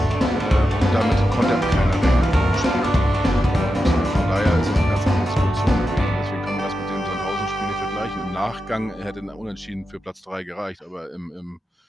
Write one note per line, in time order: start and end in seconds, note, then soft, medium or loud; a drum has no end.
0.00 0.11 D3 loud
0.00 0.11 A3 medium
0.00 0.11 D4 loud
0.00 0.11 F#4 medium
0.10 0.19 D3 medium
0.10 0.20 A3 medium
0.10 0.21 D4 medium
0.10 0.21 F#4 medium
0.10 0.21 A4 medium
0.10 0.17 A4 medium
0.10 0.17 D5 medium
0.10 0.18 F#5 loud
0.10 muted upright bass stroke medium
0.10 ride medium
0.20 0.37 D2 medium
0.20 0.38 D3 medium
0.20 0.40 D3 loud
0.20 0.41 A3 loud
0.20 0.39 B3 loud
0.20 0.41 D4 loud
0.20 0.40 F#4 loud
0.20 0.33 A4 loud
0.20 0.40 A4 loud
0.20 0.34 D5 medium
0.20 0.34 E5 loud
0.20 snare loud
0.20 ride medium
0.40 0.49 F#2 medium
0.40 0.49 D3 medium
0.40 0.50 B3 medium
0.40 0.50 D4 medium
0.40 0.52 F#4 medium
0.40 0.51 A4 medium
0.40 0.47 A4 medium
0.40 0.48 D5 medium
0.40 0.48 F#5 loud
0.40 ride medium
0.50 0.67 C2 medium
0.50 0.68 D3 loud
0.50 0.69 A3 medium
0.50 0.71 A3 medium
0.50 0.71 D4 medium
0.50 0.70 F#4 medium
0.50 0.63 A4 loud
0.50 0.68 A4 medium
0.50 0.64 D5 loud
0.50 0.64 F#5 loud
0.50 kick loud
0.50 ride medium
0.70 0.80 D3 medium
0.70 0.80 A3 medium
0.70 0.81 D4 soft
0.70 0.82 F#4 medium
0.70 0.81 A4 medium
0.70 0.78 A4 medium
0.70 0.78 D5 medium
0.70 0.78 F#5 loud
0.70 muted upright bass stroke medium
0.70 ride medium
0.81 0.97 F#2 medium
0.81 1.01 D3 loud
0.81 0.99 D3 loud
0.81 1.01 A3 loud
0.81 0.99 B3 loud
0.81 1.01 D4 loud
0.81 1.01 F#4 medium
0.81 0.94 A4 medium
0.81 1.00 A4 loud
0.81 0.94 D5 medium
0.81 0.94 F#5 loud
0.81 snare loud
0.81 ride medium
1.00 1.11 D3 medium
1.00 1.33 A#3 loud
1.00 1.11 B3 medium
1.00 1.12 D4 soft
1.00 1.12 F#4 medium
1.00 1.12 A4 medium
1.00 1.08 A4 medium
1.00 1.08 D5 medium
1.00 1.08 F#5 medium
1.00 muted upright bass stroke medium
1.00 ride medium
1.12 1.28 G1 medium
1.12 1.32 G2 medium
1.12 1.30 G2 medium
1.12 1.32 D3 medium
1.12 1.30 D3 medium
1.12 1.32 G3 medium
1.12 1.32 B3 medium
1.12 1.31 D4 loud
1.12 1.30 G4 medium
1.12 1.24 B4 medium
1.12 1.24 D5 medium
1.12 1.24 G5 loud
1.12 kick loud
1.12 snare soft
1.12 ride medium
1.31 1.42 G2 medium
1.31 1.42 D3 medium
1.31 1.42 G3 soft
1.31 1.42 B3 medium
1.31 1.44 D4 medium
1.31 1.43 D4 medium
1.31 1.42 G4 medium
1.31 1.38 B4 medium
1.31 1.38 D5 medium
1.31 1.38 G5 medium
1.31 muted upright bass stroke medium
1.31 snare soft
1.31 ride medium
1.41 1.58 G1 loud
1.41 1.62 G2 medium
1.41 1.60 G2 medium
1.41 1.62 D3 medium
1.41 1.61 E3 loud
1.41 1.63 G3 medium
1.41 1.62 B3 loud
1.41 1.61 D4 medium
1.41 1.61 F4 loud
1.41 1.61 G4 loud
1.41 1.53 B4 medium
1.41 1.53 D5 medium
1.41 1.54 F#5 medium
1.41 snare loud
1.41 ride medium
1.61 1.71 B1 medium
1.61 1.71 G2 medium
1.61 1.72 E3 medium
1.61 1.71 G3 soft
1.61 1.72 B3 soft
1.61 1.72 D4 medium
1.61 1.72 G4 medium
1.61 1.91 G4 loud
1.61 1.68 B4 medium
1.61 1.68 D5 medium
1.61 1.68 G5 medium
1.61 ride medium
1.72 1.89 E1 medium
1.72 1.90 G2 medium
1.72 1.91 D3 loud
1.72 1.90 G4 medium
1.72 1.84 B4 loud
1.72 1.84 D5 medium
1.72 1.84 G5 loud
1.72 kick loud
1.72 snare soft
1.72 ride medium
1.91 2.02 G2 medium
1.91 2.02 D3 medium
1.91 2.01 G3 soft
1.91 2.01 B3 soft
1.91 2.02 D4 medium
1.91 2.02 G4 medium
1.91 1.98 B4 medium
1.91 1.98 D5 medium
1.91 1.99 G5 medium
1.91 muted upright bass stroke medium
1.91 ride medium
2.01 2.19 B1 loud
2.01 2.22 G2 medium
2.01 2.21 G2 medium
2.01 2.22 D3 medium
2.01 2.21 E3 loud
2.01 2.22 G3 medium
2.01 2.22 B3 medium
2.01 2.23 D4 loud
2.01 2.22 D4 medium
2.01 2.20 G4 medium
2.01 2.14 B4 medium
2.01 2.14 D5 medium
2.01 2.14 G5 medium
2.01 snare loud
2.01 ride medium
2.22 2.32 G2 medium
2.22 2.32 E3 medium
2.22 2.32 G3 soft
2.22 2.33 B3 medium
2.22 2.33 D4 medium
2.22 2.32 F4 medium
2.22 2.33 G4 medium
2.22 2.29 B4 medium
2.22 2.29 D5 medium
2.22 2.29 G5 medium
2.22 muted upright bass stroke medium
2.22 ride medium
2.32 2.50 D2 loud
2.32 2.52 D3 medium
2.32 2.51 D3 loud
2.32 2.53 A3 medium
2.32 2.51 A3 loud
2.32 2.53 D4 medium
2.32 2.52 F#4 medium
2.32 2.51 A4 medium
2.32 2.66 A#4 loud
2.32 2.44 D5 medium
2.32 2.45 F#5 medium
2.32 2.45 A5 loud
2.32 kick loud
2.32 snare soft
2.32 ride medium
2.52 2.62 D3 medium
2.52 2.63 A3 medium
2.52 2.63 D4 medium
2.52 2.63 F#4 medium
2.52 2.63 A4 medium
2.52 2.59 D5 medium
2.52 2.59 F#5 medium
2.52 2.59 A5 medium
2.52 muted upright bass stroke medium
2.52 snare soft
2.52 ride medium
2.63 2.80 D2 medium
2.63 2.83 D3 medium
2.63 2.81 D3 loud
2.63 2.83 A3 medium
2.63 2.82 B3 loud
2.63 2.83 D4 medium
2.63 2.85 F4 loud
2.63 2.83 F#4 loud
2.63 2.82 A4 medium
2.63 2.75 D5 medium
2.63 2.76 F#5 medium
2.63 2.76 A5 loud
2.63 snare loud
2.63 ride medium
2.83 2.92 F#2 medium
2.83 2.93 D3 medium
2.83 2.93 B3 medium
2.83 3.42 D4 loud
2.83 2.94 D4 soft
2.83 2.94 F#4 medium
2.83 2.94 A4 medium
2.83 2.89 D5 medium
2.83 2.90 F#5 medium
2.83 2.90 A5 medium
2.83 ride medium
2.94 3.10 C2 medium
2.94 3.11 D3 medium
2.94 3.11 A3 medium
2.94 3.14 D4 medium
2.94 3.14 F#4 medium
2.94 3.13 A4 medium
2.94 3.06 D5 medium
2.94 3.06 F#5 loud
2.94 3.06 A5 loud
2.94 kick loud
2.94 ride medium
3.14 3.23 D3 medium
3.14 3.23 A3 loud
3.14 3.24 D4 soft
3.14 3.24 F#4 medium
3.14 3.24 A4 medium
3.14 3.20 D5 medium
3.14 3.20 F#5 medium
3.14 3.21 A5 medium
3.14 muted upright bass stroke medium
3.14 ride medium
3.24 3.41 F#1 medium
3.24 3.42 D3 medium
3.24 3.44 D3 medium
3.24 3.44 A3 medium
3.24 3.42 B3 loud
3.24 3.45 F#4 loud
3.24 3.43 A4 loud
3.24 3.36 D5 medium
3.24 3.36 F#5 medium
3.24 3.36 A5 medium
3.24 snare loud
3.24 ride medium
3.44 3.53 D3 medium
3.44 3.53 B3 loud
3.44 3.55 D4 medium
3.44 3.56 F#4 medium
3.44 3.55 A4 medium
3.44 3.50 D5 medium
3.44 3.51 F#5 medium
3.44 3.51 A5 loud
3.44 muted upright bass stroke medium
3.44 kick medium
3.44 ride medium
3.54 3.67 G1 medium
3.54 3.72 G2 medium
3.54 3.75 G2 medium
3.54 3.72 D3 medium
3.54 3.75 D3 medium
3.54 3.75 G3 loud
3.54 3.75 G3 medium
3.54 3.75 B3 medium
3.54 3.75 D4 medium
3.54 3.74 G4 medium
3.54 3.67 D5 medium
3.54 3.67 G5 medium
3.54 3.67 B5 medium
3.54 kick loud
3.54 closed hi-hat medium
3.73 3.81 B1 medium
3.73 3.83 G2 medium
3.73 3.84 D3 medium
3.73 3.85 G3 soft
3.73 3.85 A#3 medium
3.73 3.86 B3 soft
3.73 3.86 D4 medium
3.73 3.85 G4 medium
3.73 3.81 D5 medium
3.73 3.81 G5 medium
3.73 3.81 B5 loud
3.73 snare soft
3.73 closed hi-hat medium
3.83 3.98 D2 medium
3.83 4.02 G2 medium
3.83 4.03 E3 loud
3.83 4.05 G3 medium
3.83 4.15 D4 medium
3.83 3.97 D5 medium
3.83 3.97 G5 medium
3.83 3.97 B5 medium
3.83 snare loud
3.83 closed hi-hat medium
3.87 4.06 B3 medium
3.87 4.05 D4 medium
3.87 4.04 G4 medium
4.05 4.14 G2 medium
4.05 4.15 D3 medium
4.05 4.17 G3 soft
4.05 4.16 B3 soft
4.05 4.16 D4 soft
4.05 4.16 G4 medium
4.05 4.11 D5 medium
4.05 4.11 G5 medium
4.05 4.12 B5 medium
4.05 muted upright bass stroke medium
4.05 closed hi-hat medium
4.14 4.33 G2 medium
4.14 4.36 G2 medium
4.14 4.33 D3 loud
4.14 4.36 D3 medium
4.14 4.36 G3 medium
4.14 4.36 B3 medium
4.14 4.34 F4 medium
4.14 4.26 D5 medium
4.14 4.27 G5 medium
4.14 4.27 B5 medium
4.14 kick loud
4.14 closed hi-hat medium
4.18 4.35 D4 medium
4.18 4.34 G4 medium
4.35 4.41 E2 loud
4.35 4.44 G2 medium
4.35 4.45 D3 medium
4.35 4.44 G3 soft
4.35 4.45 B3 soft
4.35 4.45 D4 soft
4.35 4.44 G4 medium
4.35 4.46 G4 soft
4.35 4.42 D5 medium
4.35 4.42 G5 medium
4.35 4.42 B5 medium
4.35 closed hi-hat medium
4.44 4.58 E2 medium
4.44 4.63 G2 medium
4.44 4.63 E3 loud
4.44 4.65 G3 medium
4.44 4.65 B3 medium
4.44 4.65 D4 medium
4.44 4.64 G4 medium
4.44 4.76 A#4 medium
4.44 4.57 D5 medium
4.44 4.58 G5 medium
4.44 4.58 B5 loud
4.44 kick medium
4.44 snare loud
4.44 closed hi-hat medium
4.65 4.75 G2 medium
4.65 4.75 D3 medium
4.65 4.76 G3 soft
4.65 4.76 B3 medium
4.65 4.76 D4 medium
4.65 4.76 G4 medium
4.65 4.72 D5 medium
4.65 4.72 G5 medium
4.65 4.72 B5 medium
4.65 muted upright bass stroke medium
4.65 snare soft
4.65 closed hi-hat medium
4.74 4.88 D2 medium
4.74 4.96 D3 medium
4.74 4.94 D3 medium
4.74 4.96 A3 medium
4.74 4.94 A3 medium
4.74 4.96 D4 medium
4.74 4.96 F#4 medium
4.74 4.94 A4 medium
4.74 4.94 D5 loud
4.74 4.87 D5 medium
4.74 4.88 F#5 medium
4.74 4.88 A5 loud
4.74 kick loud
4.74 closed hi-hat medium
4.95 5.05 D3 medium
4.95 5.05 A3 medium
4.95 5.06 D4 soft
4.95 5.07 F#4 medium
4.95 5.06 A4 medium
4.95 5.02 D5 loud
4.95 5.02 F#5 medium
4.95 5.02 A5 loud
4.95 muted upright bass stroke medium
4.95 closed hi-hat medium
5.06 5.18 F#2 medium
5.06 5.24 D3 medium
5.06 5.26 A3 medium
5.06 5.24 B3 medium
5.06 5.27 D4 medium
5.06 5.26 F#4 medium
5.06 5.24 A4 medium
5.06 5.18 D5 loud
5.06 5.18 F#5 medium
5.06 5.19 A5 loud
5.06 snare loud
5.06 closed hi-hat medium
5.26 5.35 D3 medium
5.26 5.35 A3 medium
5.26 5.36 D4 soft
5.26 5.36 F#4 medium
5.26 5.36 A4 medium
5.26 5.33 D5 loud
5.26 5.33 F#5 medium
5.26 5.33 A5 loud
5.26 muted upright bass stroke medium
5.26 closed hi-hat medium
5.36 5.49 F#2 medium
5.36 5.56 D3 medium
5.36 5.54 D3 medium
5.36 5.56 A3 medium
5.36 5.54 A3 medium
5.36 5.57 D4 medium
5.36 5.56 F#4 medium
5.36 5.55 A4 medium
5.36 5.49 D5 medium
5.36 5.49 F#5 medium
5.36 5.49 A5 loud
5.36 kick loud
5.36 closed hi-hat medium
5.56 5.65 D3 medium
5.56 5.66 A3 medium
5.56 5.66 D4 medium
5.56 5.67 F#4 soft
5.56 5.67 A4 medium
5.56 5.63 D5 medium
5.56 5.63 F#5 medium
5.56 5.63 A5 loud
5.56 muted upright bass stroke medium
5.56 closed hi-hat medium
5.66 5.80 A1 medium
5.66 5.85 D3 loud
5.66 5.87 A3 medium
5.66 5.85 B3 medium
5.66 5.87 F#4 medium
5.66 5.86 A4 medium
5.66 5.80 D5 loud
5.66 5.80 F#5 loud
5.66 5.80 A5 loud
5.66 kick medium
5.66 snare loud
5.66 closed hi-hat medium
5.87 5.97 D3 medium
5.87 5.97 A3 medium
5.87 5.99 D4 soft
5.87 5.99 F#4 medium
5.87 5.98 A4 medium
5.87 5.94 D5 medium
5.87 5.94 F#5 medium
5.87 5.94 A5 medium
5.87 muted upright bass stroke medium
5.87 closed hi-hat medium
5.96 9.87 G1 medium
5.96 9.90 G2 medium
5.96 9.91 G2 medium
5.96 9.91 D3 medium
5.96 9.91 G3 medium
5.96 9.92 G3 medium
5.96 9.86 D5 medium
5.96 9.87 G5 medium
5.96 9.88 B5 medium
5.96 kick loud
6.00 9.92 B3 loud
6.00 9.92 B3 medium
6.00 9.92 D4 medium
6.00 9.93 D4 medium
6.00 9.93 B4 medium
6.47 6.58 D5 medium
6.59 9.17 G4 loud